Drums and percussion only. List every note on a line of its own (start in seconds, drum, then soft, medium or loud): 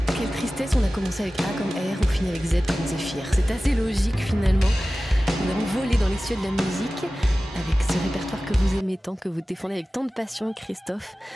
0.07 snare loud
0.07 ride medium
0.40 ride medium
0.72 kick loud
0.72 ride loud
1.05 ride medium
1.38 snare loud
1.38 ride loud
1.71 ride medium
2.03 kick loud
2.03 ride loud
2.35 ride medium
2.51 kick medium
2.68 snare loud
2.68 ride loud
3.00 ride medium
3.33 kick loud
3.33 ride loud
3.65 kick medium
3.65 ride medium
3.98 kick medium
4.13 mid tom medium
4.29 mid tom medium
4.46 kick medium
4.61 kick loud
4.61 crash loud
4.61 crash medium
4.79 snare soft
4.94 crash medium
5.11 kick medium
5.27 snare loud
5.27 crash medium
5.60 crash medium
5.92 kick loud
5.92 crash medium
6.26 crash medium
6.58 snare loud
6.58 crash medium
6.91 crash medium
7.23 kick loud
7.23 crash medium
7.56 crash medium
7.72 kick medium
7.88 snare loud
7.88 crash medium
8.22 crash medium
8.54 kick loud
8.54 crash medium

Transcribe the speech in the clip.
Quelle tristesse, on a commencé avec A comme R, on finit avec Z comme Zéphyr. C'est assez logique finalement. Nous avons volé dans les cieux de la musique avec ce répertoire que vous aimez tant, que vous défendez avec tant de passion, Christophe.